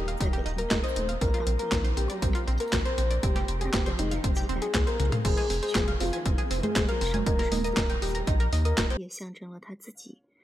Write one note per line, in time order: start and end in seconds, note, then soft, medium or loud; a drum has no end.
0.00 0.16 D#1 medium
0.00 0.15 G4 medium
0.08 0.17 F5 medium
0.08 closed hi-hat soft
0.20 0.41 D#1 medium
0.20 0.29 D#4 medium
0.20 kick loud
0.20 closed hi-hat medium
0.33 0.42 G4 loud
0.33 closed hi-hat soft
0.46 0.66 D#1 medium
0.46 0.58 D#4 loud
0.46 closed hi-hat soft
0.58 0.70 A#4 medium
0.58 0.79 A#4 medium
0.58 closed hi-hat soft
0.71 0.81 D#1 medium
0.71 0.76 D#4 medium
0.71 kick loud
0.71 snare loud
0.71 clap medium
0.71 closed hi-hat medium
0.83 1.14 C5 medium
0.83 0.96 D#5 medium
0.83 closed hi-hat soft
0.96 1.17 D#1 medium
0.96 1.05 D#4 medium
0.96 closed hi-hat medium
1.09 1.14 F5 medium
1.09 closed hi-hat soft
1.21 1.32 A#1 medium
1.21 1.30 C4 medium
1.21 1.52 A#4 loud
1.21 kick loud
1.21 closed hi-hat medium
1.34 1.43 F4 loud
1.34 closed hi-hat soft
1.47 1.57 A#1 loud
1.47 1.55 C4 medium
1.47 closed hi-hat medium
1.59 1.89 A#4 loud
1.59 1.71 A#4 medium
1.59 closed hi-hat soft
1.72 1.92 A#1 loud
1.72 1.77 C4 medium
1.72 kick loud
1.72 snare loud
1.72 clap loud
1.72 closed hi-hat medium
1.84 1.96 C5 medium
1.84 closed hi-hat soft
1.97 2.07 A#1 medium
1.97 2.06 C4 medium
1.97 2.17 G4 medium
1.97 closed hi-hat medium
2.10 2.18 D5 medium
2.10 closed hi-hat soft
2.22 2.33 A#1 medium
2.22 2.31 C4 medium
2.22 kick loud
2.22 closed hi-hat medium
2.35 2.43 F4 loud
2.35 closed hi-hat soft
2.47 2.58 A#1 medium
2.47 2.59 C4 loud
2.47 closed hi-hat soft
2.60 2.72 A#4 medium
2.60 2.80 A#4 loud
2.60 closed hi-hat soft
2.73 2.83 A#1 medium
2.73 2.78 C4 medium
2.73 kick loud
2.73 snare loud
2.73 clap loud
2.73 closed hi-hat medium
2.85 2.97 C5 medium
2.85 3.16 C5 medium
2.85 closed hi-hat soft
2.98 3.19 A#1 loud
2.98 3.07 C4 medium
2.98 closed hi-hat medium
3.10 3.16 D5 medium
3.10 closed hi-hat soft
3.23 3.44 F1 medium
3.23 3.32 C4 medium
3.23 3.53 G4 loud
3.23 kick loud
3.23 closed hi-hat medium
3.36 3.44 G4 loud
3.36 snare soft
3.36 closed hi-hat soft
3.48 3.69 F1 medium
3.48 3.57 C4 medium
3.48 closed hi-hat medium
3.61 3.91 G4 loud
3.61 3.73 G#4 medium
3.61 closed hi-hat soft
3.74 3.94 F1 medium
3.74 3.79 C4 medium
3.74 kick loud
3.74 snare loud
3.74 clap loud
3.74 closed hi-hat loud
3.86 3.98 C5 medium
3.86 closed hi-hat soft
3.99 4.19 F1 medium
3.99 4.07 C4 medium
3.99 4.19 D#4 medium
3.99 closed hi-hat medium
4.11 4.20 F5 medium
4.11 closed hi-hat soft
4.24 4.45 F1 medium
4.24 4.33 C4 medium
4.24 kick loud
4.24 closed hi-hat loud
4.36 4.45 G4 loud
4.36 closed hi-hat soft
4.49 4.59 D#1 loud
4.49 4.61 C4 loud
4.49 closed hi-hat soft
4.62 4.82 G#4 medium
4.62 4.74 G#4 medium
4.62 closed hi-hat soft
4.74 4.85 C2 medium
4.74 4.80 C4 medium
4.74 kick loud
4.74 snare loud
4.74 clap loud
4.74 closed hi-hat medium
4.87 5.17 A#4 medium
4.87 4.99 C5 medium
4.87 closed hi-hat soft
5.00 5.10 C2 loud
5.00 5.08 C4 medium
5.00 closed hi-hat medium
5.00 high tom medium
5.12 5.17 F5 medium
5.12 closed hi-hat soft
5.12 mid tom medium
5.25 5.35 F1 loud
5.25 5.33 C4 medium
5.25 5.55 G#4 loud
5.25 kick loud
5.25 closed hi-hat medium
5.25 crash loud
5.37 5.46 G#4 loud
5.37 closed hi-hat soft
5.50 5.60 F1 loud
5.50 5.59 C4 medium
5.50 open hi-hat loud
5.63 5.93 G#4 loud
5.63 5.75 C5 medium
5.63 closed hi-hat soft
5.75 5.96 F1 loud
5.75 5.80 C4 medium
5.75 kick loud
5.75 snare loud
5.75 clap loud
5.75 closed hi-hat loud
5.88 6.00 F5 medium
5.88 closed hi-hat soft
6.00 6.11 F1 medium
6.00 6.09 C4 medium
6.00 6.21 F4 medium
6.00 open hi-hat loud
6.13 6.22 G#5 medium
6.13 closed hi-hat soft
6.26 6.36 F1 medium
6.26 6.34 C4 medium
6.26 kick loud
6.26 closed hi-hat loud
6.38 6.47 G#4 loud
6.38 closed hi-hat soft
6.51 6.61 F1 loud
6.51 6.63 C4 loud
6.51 open hi-hat loud
6.63 6.84 G#4 medium
6.63 6.75 C5 medium
6.63 closed hi-hat soft
6.63 high conga medium
6.76 6.86 F1 medium
6.76 6.81 C4 medium
6.76 kick loud
6.76 snare loud
6.76 clap loud
6.76 closed hi-hat loud
6.89 7.19 A#4 loud
6.89 7.01 F5 medium
6.89 closed hi-hat soft
7.01 7.22 F1 loud
7.01 7.10 C4 medium
7.01 open hi-hat medium
7.14 7.19 G#5 medium
7.14 closed hi-hat soft
7.14 high conga medium
7.26 7.47 D#1 medium
7.26 7.35 D#4 medium
7.26 7.57 A#4 loud
7.26 kick loud
7.26 closed hi-hat medium
7.39 7.48 A#4 loud
7.39 snare soft
7.39 closed hi-hat soft
7.52 7.72 D#1 medium
7.52 7.60 D#4 medium
7.52 open hi-hat loud
7.52 high conga medium
7.64 7.95 A#4 loud
7.64 7.76 D#5 medium
7.64 closed hi-hat soft
7.77 7.98 D#1 medium
7.77 7.82 D#4 medium
7.77 kick loud
7.77 snare loud
7.77 clap loud
7.77 closed hi-hat medium
7.90 8.02 G5 medium
7.90 closed hi-hat soft
8.02 8.23 D#1 medium
8.02 8.11 D#4 medium
8.02 8.22 G4 medium
8.02 open hi-hat medium
8.15 8.23 A#5 medium
8.15 closed hi-hat soft
8.27 8.48 A#1 medium
8.27 8.36 D#4 medium
8.27 kick loud
8.27 closed hi-hat loud
8.40 8.49 A#4 loud
8.40 closed hi-hat soft
8.53 8.73 D#2 loud
8.53 8.65 D#4 loud
8.53 open hi-hat loud
8.65 8.85 A#4 medium
8.65 8.77 D#5 medium
8.65 closed hi-hat soft
8.78 8.88 D#1 medium
8.78 8.83 D#4 medium
8.78 kick loud
8.78 snare loud
8.78 clap loud
8.78 closed hi-hat medium
8.90 8.97 C5 loud
8.90 8.97 G5 medium
8.90 closed hi-hat soft